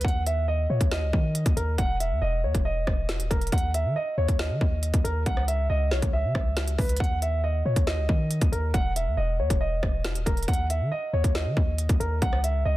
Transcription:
0.01 0.67 D#2 loud
0.01 0.22 F#5 loud
0.01 kick loud
0.01 closed hi-hat medium
0.08 closed hi-hat medium
0.27 0.44 E5 medium
0.27 closed hi-hat medium
0.48 0.66 D#5 medium
0.70 0.80 A#2 loud
0.70 0.88 C#5 medium
0.81 1.04 D#2 loud
0.81 kick loud
0.81 closed hi-hat medium
0.92 1.53 D#5 medium
0.92 snare loud
1.02 1.13 C#2 loud
1.13 1.45 D#3 loud
1.13 kick loud
1.35 closed hi-hat medium
1.46 1.56 D#2 loud
1.46 kick loud
1.46 closed hi-hat medium
1.57 1.78 D#2 loud
1.57 1.74 A#4 medium
1.57 closed hi-hat medium
1.78 2.13 E1 loud
1.78 1.96 F#5 loud
1.78 kick loud
1.78 closed hi-hat medium
2.00 2.18 E5 medium
2.00 closed hi-hat medium
2.11 2.21 E2 loud
2.22 2.45 E1 loud
2.22 2.39 D#5 medium
2.44 2.54 E2 loud
2.44 2.62 C#5 medium
2.55 2.86 E1 loud
2.55 kick loud
2.55 closed hi-hat medium
2.65 3.27 D#5 medium
2.87 3.21 E1 loud
2.87 kick medium
2.87 cross-stick medium
3.09 snare loud
3.09 closed hi-hat medium
3.20 3.30 D#1 loud
3.20 closed hi-hat medium
3.30 3.52 E1 loud
3.30 3.48 A#4 medium
3.30 kick medium
3.30 closed hi-hat medium
3.41 closed hi-hat soft
3.47 closed hi-hat medium
3.52 3.86 D#2 loud
3.52 3.70 F#5 loud
3.52 kick loud
3.52 closed hi-hat medium
3.58 closed hi-hat medium
3.74 3.92 E5 medium
3.74 closed hi-hat medium
3.85 3.95 D#3 loud
3.96 4.14 D#5 medium
4.18 4.28 D#2 loud
4.18 4.35 C#5 medium
4.28 4.52 D#2 loud
4.28 kick medium
4.28 closed hi-hat medium
4.39 5.01 D#5 medium
4.39 snare loud
4.50 4.60 D#3 loud
4.61 4.92 D#2 loud
4.61 kick medium
4.83 closed hi-hat medium
4.94 5.04 D#2 loud
4.94 kick loud
4.94 closed hi-hat medium
5.04 5.25 D#2 loud
5.04 5.22 A#4 medium
5.04 closed hi-hat medium
5.26 5.68 C#2 loud
5.26 5.44 F#5 loud
5.26 kick loud
5.26 closed hi-hat medium
5.37 cross-stick medium
5.48 5.66 E5 medium
5.48 closed hi-hat medium
5.70 5.93 C#2 loud
5.70 5.87 D#5 medium
5.91 6.02 B1 loud
5.91 6.09 C#5 medium
5.91 snare medium
6.02 6.26 C#2 loud
6.02 kick medium
6.02 closed hi-hat medium
6.13 6.75 E5 medium
6.24 6.34 C#3 loud
6.35 6.77 C#2 loud
6.35 kick loud
6.35 cross-stick medium
6.57 snare loud
6.57 closed hi-hat medium
6.68 closed hi-hat medium
6.78 6.99 C#2 loud
6.78 6.96 B4 medium
6.78 kick loud
6.78 open hi-hat medium
6.89 closed hi-hat medium
6.97 7.63 D#2 loud
6.97 7.18 F#5 loud
6.97 kick loud
6.97 closed hi-hat medium
7.04 closed hi-hat medium
7.22 7.40 E5 medium
7.22 closed hi-hat medium
7.44 7.61 D#5 medium
7.65 7.76 A#2 loud
7.65 7.83 C#5 medium
7.76 7.99 D#2 loud
7.76 kick medium
7.76 closed hi-hat medium
7.87 8.49 D#5 medium
7.87 snare loud
7.98 8.08 C#2 loud
8.09 8.40 D#3 loud
8.09 kick loud
8.31 closed hi-hat medium
8.41 8.52 D#2 loud
8.41 kick loud
8.41 closed hi-hat medium
8.52 8.73 D#2 loud
8.52 8.70 A#4 medium
8.52 closed hi-hat medium
8.74 9.08 E1 loud
8.74 8.92 F#5 loud
8.74 kick loud
8.74 closed hi-hat medium
8.96 9.14 E5 medium
8.96 closed hi-hat medium
9.07 9.17 E2 loud
9.17 9.41 E1 loud
9.17 9.35 D#5 medium
9.39 9.50 E2 medium
9.39 9.57 C#5 medium
9.50 9.81 E1 loud
9.50 kick medium
9.50 closed hi-hat medium
9.61 10.22 D#5 medium
9.83 10.17 E1 loud
9.83 kick loud
9.83 cross-stick medium
10.05 snare loud
10.05 closed hi-hat medium
10.15 10.26 D#1 loud
10.15 closed hi-hat medium
10.26 10.47 E1 loud
10.26 10.44 A#4 medium
10.26 kick loud
10.26 closed hi-hat medium
10.37 closed hi-hat soft
10.43 closed hi-hat medium
10.48 10.82 D#2 loud
10.48 10.66 F#5 loud
10.48 kick loud
10.48 closed hi-hat medium
10.54 closed hi-hat medium
10.70 10.88 E5 medium
10.70 closed hi-hat medium
10.81 10.91 D#3 loud
10.92 11.09 D#5 medium
11.13 11.24 D#2 loud
11.13 11.31 C#5 medium
11.24 11.47 D#2 loud
11.24 kick loud
11.24 closed hi-hat medium
11.35 11.96 D#5 medium
11.35 snare loud
11.46 11.56 D#3 loud
11.57 11.88 D#2 loud
11.57 kick loud
11.78 closed hi-hat medium
11.89 12.00 D#2 loud
11.89 kick loud
11.89 closed hi-hat medium
12.00 12.21 D#2 loud
12.00 12.18 A#4 medium
12.00 closed hi-hat medium
12.22 12.64 C#2 loud
12.22 12.40 F#5 loud
12.22 kick loud
12.22 closed hi-hat medium
12.33 cross-stick medium
12.44 12.61 E5 medium
12.44 closed hi-hat medium
12.65 12.77 C#2 loud
12.65 12.77 D#5 medium

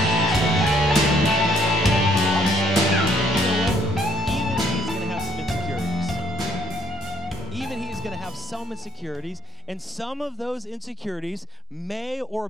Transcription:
0.00 0.60 A1 medium
0.00 0.63 A2 medium
0.00 0.63 E3 medium
0.00 2.43 A3 medium
0.00 0.63 C#4 medium
0.00 0.61 A4 medium
0.00 0.63 C#5 medium
0.00 0.32 A5 loud
0.04 0.63 E3 loud
0.04 0.63 A3 loud
0.32 0.61 F#5 medium
0.32 kick medium
0.32 ride medium
0.61 1.20 D2 loud
0.61 1.22 D3 medium
0.61 1.23 D3 medium
0.61 1.24 A3 loud
0.61 1.23 D4 medium
0.61 1.24 D4 loud
0.61 2.42 A4 medium
0.61 0.91 G#5 medium
0.66 ride medium
0.91 3.00 A5 medium
0.95 snare loud
0.95 ride loud
1.24 1.80 A1 medium
1.24 1.84 A2 medium
1.24 2.44 E3 medium
1.24 1.84 E3 medium
1.24 1.84 A3 medium
1.24 2.44 C#4 medium
1.24 2.44 C#5 medium
1.24 ride medium
1.56 ride medium
1.85 2.13 G2 medium
1.85 2.14 G3 loud
1.85 2.14 D4 loud
1.85 2.14 G4 loud
1.85 kick loud
1.85 ride loud
2.14 2.43 F#2 medium
2.14 2.44 F#3 medium
2.14 2.44 C#4 loud
2.14 2.44 F#4 loud
2.14 ride medium
2.43 3.01 G2 medium
2.43 3.05 D3 medium
2.43 3.04 G3 medium
2.43 3.05 G3 loud
2.43 3.04 D4 medium
2.43 3.04 D4 loud
2.43 3.05 G4 medium
2.43 3.04 G5 medium
2.43 ride medium
2.76 snare loud
2.76 ride loud
3.04 3.34 B1 medium
3.04 3.35 B2 medium
3.04 3.65 E3 medium
3.04 3.35 F#3 medium
3.04 3.65 A3 medium
3.04 3.35 B3 loud
3.04 3.65 C#4 medium
3.04 3.65 A4 medium
3.04 3.65 C#5 medium
3.04 ride medium
3.36 3.64 F#2 loud
3.36 3.65 F#3 medium
3.36 3.65 C#4 medium
3.36 3.65 F#4 loud
3.36 ride medium
3.67 3.91 A1 medium
3.67 4.26 A3 medium
3.67 kick loud
3.67 closed hi-hat medium
3.95 4.20 A1 medium
3.95 4.56 E4 medium
3.95 4.55 A5 medium
3.95 closed hi-hat medium
4.26 4.76 B1 medium
4.26 5.18 A3 medium
4.26 kick medium
4.26 closed hi-hat medium
4.57 5.48 E4 medium
4.57 4.87 B5 medium
4.57 snare loud
4.57 closed hi-hat medium
4.87 5.12 A2 medium
4.87 6.43 A4 medium
4.87 5.17 A5 medium
4.87 closed hi-hat medium
5.18 5.42 E1 medium
5.18 5.77 A3 medium
5.18 5.47 F#5 medium
5.18 closed hi-hat medium
5.48 5.73 F1 medium
5.48 7.00 F3 medium
5.48 5.79 F5 medium
5.48 kick medium
5.48 closed hi-hat medium
5.77 6.03 F2 medium
5.77 6.09 A3 medium
5.77 6.07 F#5 medium
5.77 closed hi-hat medium
6.08 6.33 F1 medium
6.08 7.00 A3 medium
6.08 7.27 F5 medium
6.08 kick medium
6.08 closed hi-hat medium
6.38 6.65 F1 medium
6.38 7.31 G3 medium
6.38 snare medium
6.38 closed hi-hat medium
6.70 6.95 F1 medium
6.70 7.31 G4 medium
6.70 closed hi-hat medium
7.00 7.32 F1 medium
7.00 7.31 A3 medium
7.00 closed hi-hat medium
7.31 7.56 A1 medium
7.31 7.92 A3 medium
7.31 kick medium
7.31 closed hi-hat medium
7.61 7.87 A1 medium
7.61 8.21 E4 medium
7.61 8.20 A5 medium
7.61 closed hi-hat medium
7.92 8.42 B1 medium
7.92 8.84 A3 medium
7.92 kick medium
7.92 closed hi-hat soft
8.22 9.14 E4 medium
8.22 8.53 B5 medium
8.22 closed hi-hat medium
8.53 8.78 A2 medium
8.53 10.09 A4 medium
8.53 8.83 A5 medium
8.53 closed hi-hat medium
8.83 9.08 E1 medium
8.83 9.44 A3 medium
8.83 9.13 F#5 medium
8.83 closed hi-hat soft
9.14 9.39 F1 medium
9.14 10.67 F3 medium
9.14 9.44 F5 medium
9.14 kick medium
9.14 closed hi-hat medium
9.43 9.68 F2 medium
9.43 9.75 A3 medium
9.43 9.74 F#5 medium
9.43 closed hi-hat soft
9.75 10.00 F1 medium
9.75 10.66 A3 medium
9.75 10.93 F5 medium
9.75 closed hi-hat soft
10.05 10.30 F1 medium
10.05 10.93 G3 medium
10.05 high tom soft
10.36 10.61 F1 medium
10.36 10.93 G4 medium
10.36 mid tom medium
10.54 snare medium
10.66 10.91 F1 medium
10.66 10.93 A3 medium
10.66 snare medium
10.85 snare medium

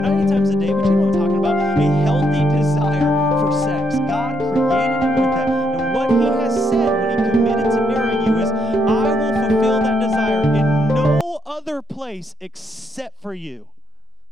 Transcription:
0.00 0.38 G5 medium
0.06 0.21 G3 medium
0.06 0.53 D5 medium
0.22 0.36 G3 medium
0.37 0.68 G3 medium
0.68 0.99 C5 medium
0.83 1.67 G3 medium
0.83 1.30 D5 medium
1.14 1.45 F4 medium
1.30 1.77 G4 medium
1.45 1.77 F5 medium
1.60 1.92 G5 medium
1.76 2.32 D3 medium
1.76 2.07 D4 medium
2.07 2.21 G5 medium
2.22 2.53 D4 medium
2.22 2.69 G5 medium
2.39 2.94 D3 medium
2.54 2.85 D4 medium
2.84 2.99 G5 medium
3.00 3.83 D4 medium
3.00 3.47 G5 medium
3.31 3.62 C5 medium
3.47 3.93 D5 medium
3.62 3.77 G5 medium
3.78 4.09 G5 medium
3.94 4.25 C4 medium
4.09 4.55 F5 medium
4.40 4.71 A4 medium
4.56 5.01 C4 medium
4.56 5.02 C5 medium
4.71 5.02 F5 medium
5.02 5.16 C4 medium
5.02 5.31 G5 medium
5.17 5.46 C4 medium
5.17 5.64 C5 medium
5.32 5.46 G5 medium
5.47 5.79 C4 medium
5.47 5.78 G5 medium
5.79 6.10 G5 medium
5.94 6.25 C5 medium
6.09 6.65 A#3 loud
6.09 6.41 A4 medium
6.26 6.72 D5 medium
6.56 6.72 G4 medium
6.72 7.27 A#3 medium
6.72 7.19 G4 medium
6.87 7.18 D5 medium
7.18 7.49 A3 medium
7.18 7.48 G5 medium
7.34 8.16 A#3 medium
7.34 7.80 G4 medium
7.50 7.64 G5 medium
7.65 7.96 A4 medium
7.65 7.95 G5 medium
7.96 8.27 G5 medium
8.12 8.43 A4 medium
8.26 8.81 A3 medium
8.42 8.88 D5 medium
8.74 9.04 G4 medium
8.88 9.34 A3 medium
8.88 9.35 A4 medium
9.05 9.35 D5 medium
9.36 9.49 A3 medium
9.36 9.66 G5 medium
9.50 9.80 A3 loud
9.50 9.97 A4 medium
9.67 9.80 G5 medium
9.81 10.12 A3 medium
9.81 10.11 G5 medium
10.13 10.43 G5 medium
10.28 10.58 A4 medium
10.43 10.98 D3 medium
10.43 10.74 D4 medium
10.58 11.05 G5 medium
10.90 11.20 C5 medium
11.05 11.21 D3 medium
11.05 11.21 D5 medium

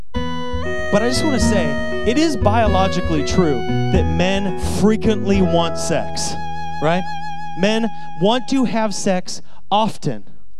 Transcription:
0.14 0.38 E2 medium
0.14 1.15 B3 medium
0.14 0.65 B4 medium
0.53 0.76 E2 medium
0.63 1.91 F#4 medium
0.63 1.14 D#5 medium
0.78 1.13 E2 medium
1.13 1.39 G#2 medium
1.13 1.47 B3 medium
1.13 1.39 E5 medium
1.38 1.64 E2 medium
1.38 2.48 A#3 medium
1.38 2.39 D#5 medium
1.77 2.01 E2 medium
1.92 3.16 F#4 medium
2.03 2.38 E2 medium
2.41 2.64 F#2 medium
2.41 2.66 B3 medium
2.66 2.89 E2 medium
2.66 3.68 B3 medium
2.66 3.20 C#5 medium
3.03 3.27 E2 medium
3.17 4.48 F#4 medium
3.17 3.45 E5 medium
3.29 3.65 E2 medium
3.43 3.97 F#5 medium
3.68 3.92 B2 medium
3.68 3.93 B3 medium
3.94 4.19 E2 medium
3.94 5.04 B3 medium
3.94 4.76 G#5 medium
4.34 4.60 E2 medium
4.48 6.92 F#4 medium
4.62 5.01 E2 medium
5.04 5.31 G#2 medium
5.04 8.15 B3 medium
5.33 9.75 E2 medium
5.33 9.75 E4 medium
5.33 9.05 G#5 medium
5.37 9.77 G#4 medium
5.42 9.79 B4 medium
5.46 9.81 E5 medium

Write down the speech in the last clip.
But I just want to say, it is biologically true that men frequently want sex, right? Men want to have sex often,